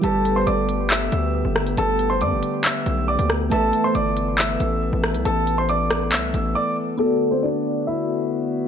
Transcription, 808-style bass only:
\new Staff \with { instrumentName = "808-style bass" } { \clef bass \time 4/4 \key g \lydian \tempo 4 = 138 g,,4 g,,4. d,8. g,,8. | g,,4 g,16 g,,16 r4 b,,8. d,8. | a,,8 r8 g,,4. a,,8. a,,8 c,16 | a,,2 c,8 a,,8 r4 |
r1 | }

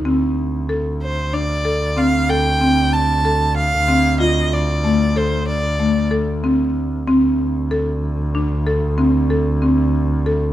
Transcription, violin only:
\new Staff \with { instrumentName = "Violin" } { \time 11/8 \key d \minor \tempo 4 = 94 r4. c''8 d''4 f''8 g''4 a''4 | f''4 ees''8 d''4 c''8 d''4 r4. | r1 r4. | }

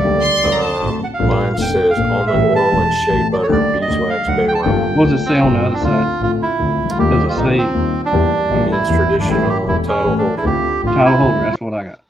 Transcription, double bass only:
\new Staff \with { instrumentName = "Double bass" } { \clef bass \time 3/4 \key g \minor \tempo 4 = 156 d,8 r8 d,8 r8 a,,8 r8 | bes,,8 r8 f,,8 r8 bes,,8 r8 | a,,8 r8 e,,8 r8 a,,8 r8 | d,8 r8 d,8 r8 d,8 r8 |
g,,8 r8 d,8 r8 g,,8 r8 | \key d \minor d,8 r8 a,,8 r8 d,8 cis,8 | ees,8 r8 bes,,8 r8 ees,8 r8 | e,8 r8 bes,,8 r8 e,8 g,,8 |
a,,8 r8 e,,8 r8 a,,8 r8 | d,8 r8 a,,8 r8 d,8 d,8 | }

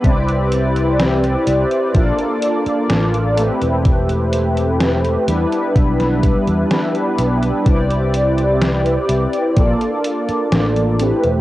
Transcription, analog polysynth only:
\new Staff \with { instrumentName = "Analog polysynth" } { \time 4/4 \key c \major \tempo 4 = 63 <c' e' g' b' d''>2 <bes d' f' a' d''>4. <a c' e' g' b'>8~ | <a c' e' g' b'>4. <g b d' e' b'>2~ <g b d' e' b'>8 | <c' e' g' b' d''>2 <bes d' f' a' d''>4. <a c' e' g' b'>8 | }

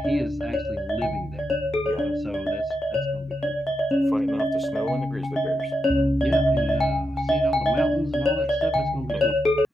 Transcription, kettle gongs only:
<<
  \new Staff \with { instrumentName = "Kettle gongs" } { \time 4/4 \tempo 4 = 124 << { d'2. r4 | d'2. r4 | cis'2. r4 | cis'2. r4 |
d'2. r4 | } \\ { r4 d'8 r4. d'8 r8 | r4 d'8 r4. d'8 r8 | r2. d'8 r8 | r4 d'8 r4. d'8 r8 |
r4 d'8 r4. d'8 r8 | } >> }
  \new Staff \with { instrumentName = "Kettle gongs" } { \clef bass \time 4/4 << { r2 d2~ | d4 r4 cis2~ | cis4 r4 cis2~ | cis4 r2. |
r2 d2 | } \\ { cis,2 r2 | r1 | r1 | cis,1~ |
cis,2 r2 | } >> }
>>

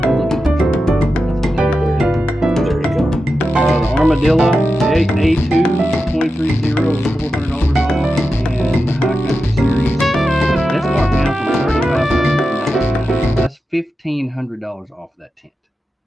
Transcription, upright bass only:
\new Staff \with { instrumentName = "Upright bass" } { \clef bass \time 4/4 \key d \mixolydian \tempo 4 = 214 a,,4. d,4 a,,8 g,,4~ | g,,4. d,4. gis,,4~ | gis,,4. d,4 cis,8 d,4~ | d,4. a,,4. b,,4~ |
b,,4. g,4 f,8 e,4~ | e,4. e,4. a,,4~ | a,,4. e,4 e,8 d,4~ | d,4. a,,4. e,,4~ |
e,,4. a,,4 cis,8 d,4 | d,4. d,4. g,,4 | r4. d,4. d,4 | r4. a,,4. a,,4 | }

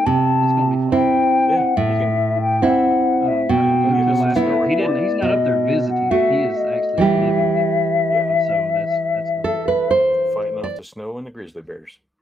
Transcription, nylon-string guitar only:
\new Staff \with { instrumentName = "Nylon-string guitar" } { \time 4/4 \key e \minor \tempo 4 = 69 << { r1 | r1 | r2 r8 a'16 b'16 c''8. d''16 | } \\ { c4 <c' e'>4 a,4 <c' e'>4 | b,4 <b e'>4 b,4 <a fis'>4 | <e g g'>1 | } >> }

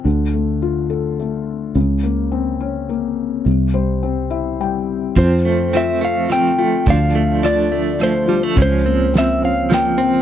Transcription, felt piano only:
\new Staff \with { instrumentName = "Felt piano" } { \time 3/4 \key f \major \tempo 4 = 106 << { r2. | r2. | r8 c''4 e''8 g''4 | r2. |
r2. | r2. | } \\ { d8 a8 f'8 a'8 a4 | des8 bes8 c'8 des'8 bes4 | c8 g8 c'8 e'8 g4 | f8 c'8 f'8 a'8 c'8 f'8 |
d8 a8 f'8 a'8 a8 f'8 | des8 bes8 c'8 des'8 bes8 c'8 | } >> }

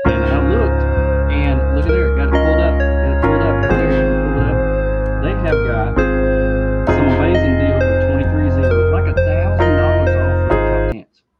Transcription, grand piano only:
<<
  \new Staff \with { instrumentName = "Grand piano" } { \time 4/4 \key des \lydian \tempo 4 = 66 <des' f' bes'>2 r8 <des' f' bes'>4 <des' f' bes'>8 | <ces' c' f' aes'>2 r8 <c' f' aes'>4 <ees' f' aes'>8~ | <ees' f' aes'>4. r4 <ees' f' bes'>4 <ees' f' aes'>8 | }
  \new Staff \with { instrumentName = "Grand piano" } { \clef bass \time 4/4 \key des \lydian aes,4. r2 r8 | <aes, ees>4. r2 c8~ | c4 r2. | }
>>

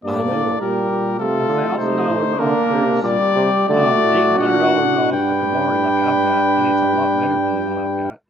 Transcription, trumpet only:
\new Staff \with { instrumentName = "Trumpet" } { \time 4/4 \key g \minor \tempo 4 = 89 d''4 bes'4 a'4 c''4 | bes'4 d''4 d''4 fis''4 | g''1 | }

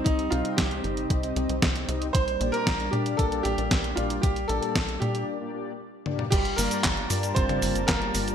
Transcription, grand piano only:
\new Staff \with { instrumentName = "Grand piano" } { \time 4/4 \key g \minor \tempo 4 = 115 ees'8 f'8 g'2~ g'8 r8 | c''8. bes'8. g'8 a'8 g'4 f'8 | g'8 a'4 g'8 r2 | <g g'>8 <bes bes'>4. <c' c''>4 <bes bes'>4 | }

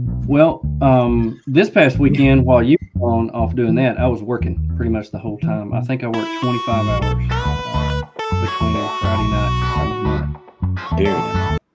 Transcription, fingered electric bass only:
\new Staff \with { instrumentName = "Fingered electric bass" } { \clef bass \time 4/4 \key b \minor \tempo 4 = 104 b,,8 r8 d,8 r16 b,,16 r4 r16 a,,16 r16 b,,16 | e,8 r8 fis,8 r16 e,16 r16 e16 r16 e,16 r8 e,16 dis,16 | e,8 r8. e16 r16 b,16 r4. gis,16 ais,,16 | b,,8. d,16 r16 d,8 r8 fis,16 r16 e,16 r8 fis,16 ais,,16 |
b,,8. d,16 r16 d,8 r8 fis,16 r16 e,16 r8 fis,16 dis,16 | }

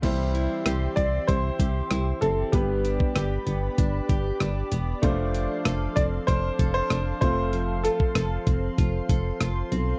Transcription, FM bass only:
\new Staff \with { instrumentName = "FM bass" } { \clef bass \time 4/4 \key c \major \tempo 4 = 96 c,4 c,8 c,8 c,8 c,8 c,8 fis,,8 | g,,4 g,,8 g,,8 g,,8 g,,8 g,,8 e,,8 | f,,4 f,,8 f,,8 f,,8 f,,8 f,,8 f,,8~ | f,,4 f,,8 f,,8 f,,8 f,,8 f,,8 b,,8 | }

